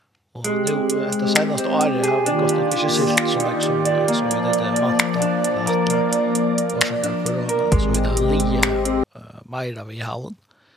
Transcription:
0.44 clean electric guitar G#3, analog synth pad G#3 C4 G4, closed hi-hat
0.67 closed hi-hat
0.90 closed hi-hat
1.12 closed hi-hat
1.35 finger snap, closed hi-hat
1.58 clean electric guitar C4, closed hi-hat
1.81 closed hi-hat
2.03 clean electric guitar G#4, closed hi-hat
2.26 analog synth pad D#3 A#3 F4 D5, clean electric guitar D4, closed hi-hat
2.49 closed hi-hat
2.71 closed hi-hat
2.94 open hi-hat
3.17 finger snap, closed hi-hat
3.40 clean electric guitar D#4, closed hi-hat
3.63 closed hi-hat
3.85 clean electric guitar D5, closed hi-hat
4.08 analog synth pad F3 A#3, clean electric guitar A#3, closed hi-hat
4.31 closed hi-hat
4.53 closed hi-hat
4.76 closed hi-hat
4.99 finger snap, closed hi-hat
5.22 clean electric guitar D4, closed hi-hat
5.44 closed hi-hat
5.67 clean electric guitar A#4, closed hi-hat
5.90 clean electric guitar A#3, closed hi-hat
6.13 closed hi-hat
6.35 closed hi-hat
6.58 closed hi-hat, open hi-hat
6.70 closed hi-hat
6.81 finger snap, closed hi-hat
7.03 clean electric guitar D4, closed hi-hat
7.26 closed hi-hat
7.49 clean electric guitar A#4, closed hi-hat
7.72 808-style bass G#1, clean electric guitar G#3, analog synth pad G#3 C4 G4, kick, closed hi-hat
7.94 closed hi-hat
8.17 closed hi-hat
8.40 closed hi-hat
8.63 finger snap, closed hi-hat
8.85 clean electric guitar C4, closed hi-hat

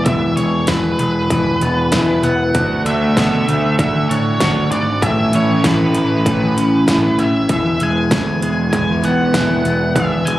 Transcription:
Already playing: overdriven electric guitar E3 G#3 B3 E4 G#4, clean electric guitar B3 E4
0.05 picked electric bass E1, clean electric guitar E3, lead electric guitar E5, kick, closed hi-hat
0.37 picked electric bass E1, clean electric guitar G#3, lead electric guitar C#5, closed hi-hat
0.67 picked electric bass E1, clean electric guitar E3, lead electric guitar B4, kick, snare, closed hi-hat
0.99 picked electric bass E1, clean electric guitar G#3, lead electric guitar B4, closed hi-hat
1.30 picked electric bass E1, clean electric guitar E3, kick, closed hi-hat
1.61 picked electric bass E1, clean electric guitar B3, closed hi-hat
1.92 picked electric bass E1, clean electric guitar E4, kick, snare, closed hi-hat
2.23 picked electric bass E1, clean electric guitar B3, lead electric guitar F#5, closed hi-hat
2.55 picked electric bass D2, clean electric guitar D3, overdriven electric guitar D3 A3 D4 F#4, kick, closed hi-hat
2.85 picked electric bass D2, clean electric guitar A3, lead electric guitar E5, closed hi-hat
3.17 picked electric bass B2, clean electric guitar D3, kick, snare, closed hi-hat
3.48 picked electric bass D2, clean electric guitar A3, closed hi-hat
3.79 clean electric guitar D3, picked electric bass D3, lead electric guitar E5, kick, closed hi-hat
4.09 picked electric bass A2, clean electric guitar D4, lead electric guitar C#5, closed hi-hat
4.40 picked electric bass D2, clean electric guitar F#4, kick, snare, closed hi-hat
4.70 picked electric bass G#1, clean electric guitar D4, lead electric guitar D5, closed hi-hat
5.01 picked electric bass A1, overdriven electric guitar A2 E3 A3 C#4 E4, clean electric guitar A2, lead electric guitar E5, kick, closed hi-hat
5.32 picked electric bass A1, clean electric guitar E3, lead electric guitar C#5, closed hi-hat
5.64 picked electric bass A1, clean electric guitar E3, lead electric guitar B4, kick, snare, closed hi-hat
5.93 picked electric bass A1, clean electric guitar A3, closed hi-hat
5.98 lead electric guitar B4
6.26 picked electric bass A1, clean electric guitar E3, kick, closed hi-hat
6.55 picked electric bass A1, clean electric guitar C#4, closed hi-hat
6.88 picked electric bass A1, clean electric guitar E4, kick, snare, closed hi-hat
7.18 picked electric bass A1, clean electric guitar C#4, lead electric guitar E5, closed hi-hat
7.49 picked electric bass E1, overdriven electric guitar E3 G#3 B3 E4, clean electric guitar E3, kick, closed hi-hat
7.79 picked electric bass E1, clean electric guitar G#3, lead electric guitar G#5, closed hi-hat
8.11 picked electric bass D2, clean electric guitar E3, kick, snare, closed hi-hat
8.42 picked electric bass E1, clean electric guitar G#3, closed hi-hat
8.73 picked electric bass E2, clean electric guitar E3, lead electric guitar G#5, kick, closed hi-hat
9.02 picked electric bass B1, clean electric guitar B3, lead electric guitar F#5, closed hi-hat
9.34 picked electric bass E1, clean electric guitar E4, kick, snare, closed hi-hat
9.64 picked electric bass E1, clean electric guitar B3, closed hi-hat
9.96 picked electric bass E1, clean electric guitar E3, lead electric guitar E5, kick, closed hi-hat
10.25 picked electric bass E1, clean electric guitar G#3, lead electric guitar G#5, closed hi-hat

